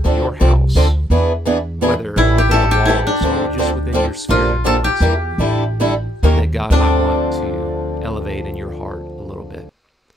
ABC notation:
X:1
M:3/4
L:1/16
Q:"Swing" 1/4=170
K:Dm
V:1 name="Koto"
z12 | z12 | E2 G2 A2 G2 E2 D2- | D8 z4 |
F4 A2 G6- | G8- G2 z2 | D12- | D12 |]
V:2 name="Steel-string acoustic guitar"
[D,F,CDA]2 z2 [D,F,CDA] z3 [D,F,CDA] z3 | [E,=B,D^G=B]2 z2 [E,B,DGB] z3 [E,B,DGB] z3 | [E,G,^CEA]2 z2 [E,G,CEA] z3 [E,G,CEA] z3 | [D,F,CDA]2 z2 [D,F,CDA] z3 [D,F,CDA] z3 |
[D,F,B,DG]2 z2 [D,F,B,DG] z3 [E,G,DEB] z3 | [D,G,DEA]2 z2 [D,G,DEA] z3 [_E,B,_DGB] z3 | [D,F,CDA]12- | [D,F,CDA]12 |]
V:3 name="Steel-string acoustic guitar"
[D,F,CDA]2 z2 [D,F,CDA] z3 [D,F,CDA] z3 | [E,=B,D^G]2 z2 [E,B,DG] z3 [E,B,DG] z3 | [E,G,^CEA]2 z2 [E,G,CEA] z3 [E,G,CEA] z3 | [D,F,CDA]2 z2 [D,F,CDA] z3 [D,F,CDA] z3 |
[D,F,B,DG]2 z2 [D,F,B,DG] z3 [E,B,DG] z3 | [D,G,DEA]2 z2 [D,G,DEA] z3 [_E,B,_DGB] z3 | [D,F,CDA]12- | [D,F,CDA]12 |]
V:4 name="Upright bass" clef=bass
D,,4 C,,4 D,,4 | E,,12 | A,,,12 | D,,12 |
B,,,8 E,,4 | A,,,8 _E,,4 | D,,12- | D,,12 |]